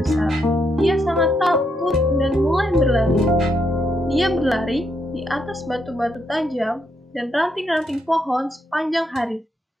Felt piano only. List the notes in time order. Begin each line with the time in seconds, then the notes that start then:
0.07 D#3
0.43 A#3
0.78 G4
1.16 C5
1.53 C#5
1.92 C5
2.32 G4
2.73 C5
3.06 F2 C3
3.15 G#3 D#4
3.23 C5
3.27 F5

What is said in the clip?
besar. Dia sangat takut dan mulai berlari. Dia berlari di atas batu-batu tajam dan ranting-ranting pohon sepanjang hari.